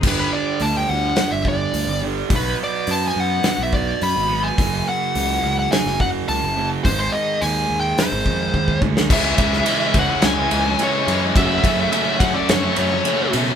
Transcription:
0.03 picked electric bass G1, distorted electric guitar G2 D3 G3, kick, crash
0.08 lead electric guitar B4
0.20 lead electric guitar B4
0.33 lead electric guitar D5
0.60 picked electric bass D2, lead electric guitar A5, open hi-hat
0.77 lead electric guitar G5
0.89 picked electric bass D2, lead electric guitar F#5
1.16 snare, open hi-hat
1.31 picked electric bass G1, lead electric guitar E5
1.45 lead electric guitar D5, kick
1.74 picked electric bass D2, open hi-hat
1.87 picked electric bass G1
2.01 distorted electric guitar G2 D3 G3
2.29 picked electric bass B1, distorted electric guitar B2 F#3 B3, kick, open hi-hat
2.36 lead electric guitar B4
2.50 lead electric guitar B4
2.64 lead electric guitar D5
2.87 picked electric bass F#2, open hi-hat
2.91 lead electric guitar A5
3.08 lead electric guitar G#5
3.16 picked electric bass F#2, lead electric guitar F#5
3.43 snare, open hi-hat
3.58 picked electric bass B1
3.63 lead electric guitar E5
3.73 lead electric guitar D5, kick
4.02 picked electric bass F#2, lead electric guitar B5, open hi-hat
4.16 picked electric bass G#1
4.28 distorted electric guitar B2 F#3 B3
4.44 lead electric guitar G#5
4.58 picked electric bass F#1, distorted electric guitar F#2 C#3 F#3, kick, open hi-hat
4.89 lead electric guitar F#5
5.15 picked electric bass C#2, open hi-hat
5.43 picked electric bass C#2
5.59 lead electric guitar F#5
5.72 lead electric guitar G#5, snare, open hi-hat
5.86 picked electric bass F#1, snare
6.00 lead electric guitar F#5, kick
6.28 picked electric bass C#2, lead electric guitar A5, open hi-hat
6.44 picked electric bass F#1
6.57 distorted electric guitar F#2 C#3 F#3
6.84 picked electric bass G#1, distorted electric guitar G#2 D#3 G#3, lead electric guitar C5, kick, open hi-hat
6.99 lead electric guitar C5
7.12 lead electric guitar D#5
7.41 picked electric bass D#2, lead electric guitar G#5, open hi-hat
7.70 picked electric bass D#2
7.80 lead electric guitar G5
7.98 lead electric guitar C5, snare, open hi-hat
8.12 picked electric bass G#1
8.26 picked electric bass F2, kick
8.54 picked electric bass D#2, kick
8.68 kick
8.81 picked electric bass D2, distorted electric guitar G#2 D#3 G#3, kick
8.97 snare
9.10 picked electric bass C#2, distorted electric guitar C#3 E3 G#3 C#4, lead electric guitar E5, kick, crash
9.37 picked electric bass C#2, distorted electric guitar C#3 E3 G#3 C#4, kick, ride
9.52 distorted electric guitar E3 G#3 C#4, snare
9.66 distorted electric guitar C#3 E3 G#3 C#4, ride
9.80 distorted electric guitar E3 G#3 C#4
9.94 picked electric bass C#2, distorted electric guitar C#3 E3 G#3 C#4, kick, ride
9.99 lead electric guitar F#5
10.08 distorted electric guitar E3 G#3 C#4, muted distorted electric guitar stroke
10.22 picked electric bass C#2, lead electric guitar G#5, snare, ride
10.37 distorted electric guitar E3 G#3 C#4
10.50 picked electric bass C#2, distorted electric guitar C#3 E3 G#3 C#4, ride
10.64 distorted electric guitar E3 G#3 C#4, muted distorted electric guitar stroke
10.79 distorted electric guitar C#3 E3 G#3 C#4, ride
10.83 lead electric guitar C#5
11.06 picked electric bass F#2, distorted electric guitar C#3 E3 G#3 C#4, ride
11.21 distorted electric guitar E3 G#3 C#4
11.35 distorted electric guitar F#2 C#3 F#3 A3 C#4, picked electric bass F#2, lead electric guitar E5, kick, ride
11.64 picked electric bass F#2, distorted electric guitar C#3 F#3 A3 C#4, kick, ride
11.77 distorted electric guitar F#3 A3 C#4
11.91 distorted electric guitar F#2 C#3 F#3 A3 C#4, lead electric guitar E5, ride
12.07 distorted electric guitar F#3 A3 C#4
12.19 picked electric bass F#2, distorted electric guitar C#3 F#3 A3 C#4, lead electric guitar F#5, kick, ride
12.34 distorted electric guitar A3 C#4, lead electric guitar D5, muted distorted electric guitar stroke
12.39 distorted electric guitar F#3
12.49 picked electric bass F#2, lead electric guitar C#5, snare, ride
12.63 distorted electric guitar F#3 A3 C#4
12.76 picked electric bass F#2, distorted electric guitar C#3 F#3 A3, lead electric guitar C#5, ride
12.81 distorted electric guitar C#4
12.90 distorted electric guitar F#3 A3 C#4, muted distorted electric guitar stroke
13.04 distorted electric guitar F#2 C#3 F#3 A3 C#4, ride
13.32 picked electric bass B2, distorted electric guitar C#3 F#3 A3 C#4, ride
13.46 distorted electric guitar F#3 A3 C#4

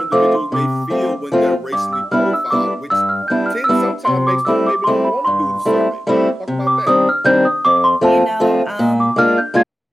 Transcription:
Already playing: celesta E6
0.12 steel-string acoustic guitar F3 A3 C4 F4, celesta D6
0.35 celesta C6
0.52 steel-string acoustic guitar C3, celesta D6
0.90 steel-string acoustic guitar F3 A3 C4 F4
1.32 steel-string acoustic guitar F3 A3 C4 F4
1.72 steel-string acoustic guitar G2, celesta D6
1.93 celesta E6
2.11 steel-string acoustic guitar G3 B3 D4 E4, celesta F6
2.33 celesta E6
2.50 steel-string acoustic guitar G3 B3 D4 E4, celesta D6
2.90 steel-string acoustic guitar G2, celesta E6
3.09 celesta F6
3.28 steel-string acoustic guitar G3 B3 D4 E4, celesta G6
3.46 celesta F6
3.64 celesta E6
3.69 steel-string acoustic guitar G3 B3 D4 E4
4.05 steel-string acoustic guitar C3, celesta C6
4.27 celesta D6
4.45 steel-string acoustic guitar G3 A3 C4 E4, celesta E6
4.66 celesta D6
4.84 steel-string acoustic guitar G3 A3 C4, celesta C6
4.88 steel-string acoustic guitar E4
5.05 celesta B5
5.25 steel-string acoustic guitar G2, celesta C6
5.65 steel-string acoustic guitar G3 A3 C4 E4
6.07 steel-string acoustic guitar G3 A3 C4 E4
6.48 steel-string acoustic guitar C3
6.67 celesta D6
6.87 steel-string acoustic guitar D#3 G3 C4 D4, celesta D#6
7.09 celesta F6
7.24 steel-string acoustic guitar D#3 G3 C4 D4, celesta G6
7.45 celesta D#6
7.65 steel-string acoustic guitar F2, celesta D6
7.84 celesta C6
8.01 steel-string acoustic guitar F3 A3 C4 F4, celesta A5
8.40 steel-string acoustic guitar F3 A3 C4 F4
8.79 steel-string acoustic guitar A#2
9.00 celesta D6
9.16 steel-string acoustic guitar G#3 A#3 D4 F4, celesta F6
9.38 celesta G6
9.54 steel-string acoustic guitar G#3 A#3 D4 F4, celesta G#6

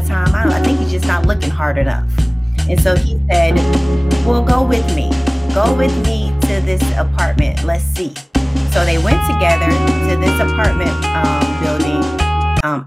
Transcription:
Already playing: fingered electric bass D#2
0.26 kick, closed hi-hat
0.45 upright piano D#3 C#4
0.49 upright piano F#4, snare
0.64 snare, closed hi-hat
1.02 snare, closed hi-hat
1.24 kick
1.42 closed hi-hat
1.80 fingered electric bass A#1
2.18 kick, closed hi-hat
2.57 fingered electric bass D#2, closed hi-hat
2.78 kick, closed hi-hat
2.96 fingered electric bass C#2, kick, closed hi-hat
3.34 closed hi-hat
3.50 upright piano F3
3.55 upright piano C#4, snare
3.59 upright piano G#4
3.73 snare, closed hi-hat
4.11 snare, closed hi-hat
4.49 kick, closed hi-hat
4.72 snare
4.88 closed hi-hat
5.11 snare
5.27 snare, closed hi-hat
5.49 snare
5.63 upright piano F3 C#4, closed hi-hat
5.68 upright piano G#4
5.87 snare
6.04 fingered electric bass C#2, closed hi-hat
6.42 snare, closed hi-hat
6.80 snare, closed hi-hat
7.19 closed hi-hat
7.39 kick
7.57 closed hi-hat
7.96 closed hi-hat
8.16 closed hi-hat
8.35 fingered electric bass C#2, snare, closed hi-hat
8.55 snare
8.72 open hi-hat
9.11 fingered electric bass D#2, clean electric guitar G#4, kick, closed hi-hat, maracas
9.32 maracas
9.49 clean electric guitar F#4, closed hi-hat, maracas
9.67 upright piano D#3, maracas
9.71 upright piano C#4, snare
9.76 upright piano F#4
9.87 snare, closed hi-hat, maracas
10.09 maracas
10.26 clean electric guitar A#4, snare, closed hi-hat, maracas
10.48 maracas
10.64 kick, closed hi-hat, maracas
10.85 snare, maracas
11.02 clean electric guitar G#4, closed hi-hat, maracas
11.24 snare, maracas
11.41 snare, closed hi-hat, maracas
11.63 snare, maracas
11.79 upright piano D#3 C#4, closed hi-hat, maracas
11.83 upright piano F#4
12.02 snare, maracas
12.19 fingered electric bass D#2, clean electric guitar G#4, closed hi-hat, maracas
12.41 maracas
12.57 kick, closed hi-hat

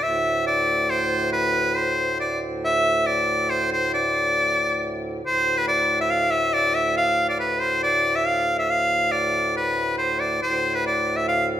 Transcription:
0.00 harmonium D2 A2, shawm E5
0.47 shawm D5
0.90 shawm C5
1.33 shawm B4
1.76 shawm C5
2.20 shawm D5
2.65 shawm E5
3.07 shawm D5
3.50 shawm C5
3.72 shawm C5
3.94 shawm D5
5.23 harmonium D2 A2, shawm C5
5.57 shawm B4
5.68 shawm D5
6.01 shawm E5
6.10 shawm F5
6.30 shawm E5
6.54 shawm D5
6.75 shawm E5
6.97 shawm F5
7.29 shawm D5
7.39 shawm B4
7.60 shawm C5
7.83 shawm D5
8.16 shawm E5
8.26 shawm F5
8.58 shawm E5
8.70 shawm F5
9.11 shawm D5
9.57 shawm B4
9.98 shawm C5
10.20 shawm D5
10.42 harmonium D2 A2, shawm C5
10.74 shawm B4
10.87 shawm D5
11.17 shawm E5
11.28 shawm F5

